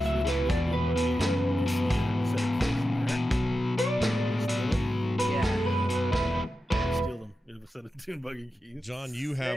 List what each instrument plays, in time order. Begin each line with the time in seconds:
Already playing: fingered electric bass C#2, overdriven electric guitar A2 F#3
0.06 clean electric guitar E5
0.25 overdriven electric guitar A2 E3, clean electric guitar B4, snare, closed hi-hat
0.49 overdriven electric guitar E2 B2, fingered electric bass E2, clean electric guitar D5, kick, closed hi-hat
0.73 clean electric guitar B4
0.96 overdriven electric guitar E2 B2, closed hi-hat
1.19 overdriven electric guitar E2 C#3, fingered electric bass F#2, snare, closed hi-hat
1.66 overdriven electric guitar E2 B2, closed hi-hat
1.90 overdriven electric guitar E2 B2, fingered electric bass G#2, kick, closed hi-hat
2.37 overdriven electric guitar E2 B2, closed hi-hat
2.60 overdriven electric guitar E2 C#3, fingered electric bass A#2, kick, snare, closed hi-hat
3.07 overdriven electric guitar E2 B2, closed hi-hat
3.30 overdriven electric guitar B2 F#3, fingered electric bass B2, kick, closed hi-hat
3.78 overdriven electric guitar B2 F#3, clean electric guitar D5, closed hi-hat
4.00 fingered electric bass A2, overdriven electric guitar B2 G#3, snare, closed hi-hat
4.48 overdriven electric guitar B2 F#3, closed hi-hat
4.71 fingered electric bass G#2, overdriven electric guitar B2 F#3, clean electric guitar B4, kick, closed hi-hat
5.18 overdriven electric guitar B2 F#3, clean electric guitar B4, closed hi-hat
5.42 fingered electric bass F#2, overdriven electric guitar B2 G#3, clean electric guitar A4, kick, snare, closed hi-hat
5.66 clean electric guitar B4
5.89 overdriven electric guitar B2 F#3, closed hi-hat
6.12 fingered electric bass E1, overdriven electric guitar E3 G#3 B3 E4, clean electric guitar B4, harmonica E5, kick, snare
6.70 fingered electric bass E1, overdriven electric guitar E3 G#3 B3 E4, harmonica A4 C#5 E5, clean electric guitar B4, kick, crash